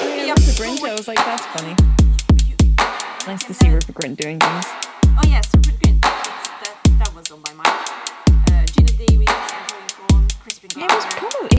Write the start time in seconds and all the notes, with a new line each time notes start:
0.37 kick, closed hi-hat, crash
0.57 closed hi-hat
0.77 closed hi-hat
0.97 closed hi-hat
1.18 clap, closed hi-hat
1.38 closed hi-hat
1.58 closed hi-hat
1.78 kick, closed hi-hat
1.99 kick, closed hi-hat
2.19 closed hi-hat
2.29 kick
2.39 closed hi-hat
2.59 kick, closed hi-hat
2.80 clap, closed hi-hat
3.00 closed hi-hat
3.20 closed hi-hat
3.41 closed hi-hat
3.61 kick, closed hi-hat
3.81 closed hi-hat
4.02 closed hi-hat
4.22 closed hi-hat
4.42 clap, closed hi-hat
4.62 closed hi-hat
4.83 closed hi-hat
5.03 kick, closed hi-hat
5.23 kick, closed hi-hat
5.43 closed hi-hat
5.54 kick
5.64 closed hi-hat
5.84 kick, closed hi-hat
6.04 clap, closed hi-hat
6.24 closed hi-hat
6.45 closed hi-hat
6.65 closed hi-hat
6.85 kick, closed hi-hat
7.05 closed hi-hat
7.26 closed hi-hat
7.46 closed hi-hat
7.66 clap, closed hi-hat
7.87 closed hi-hat
8.07 closed hi-hat
8.27 kick, closed hi-hat
8.47 kick, closed hi-hat
8.68 closed hi-hat
8.78 kick
8.88 closed hi-hat
9.08 kick, closed hi-hat
9.28 clap, closed hi-hat
9.49 closed hi-hat
9.69 closed hi-hat
9.89 closed hi-hat
10.09 kick, closed hi-hat
10.30 closed hi-hat
10.50 closed hi-hat
10.70 closed hi-hat
10.91 clap, closed hi-hat
11.11 closed hi-hat
11.31 closed hi-hat
11.51 kick, closed hi-hat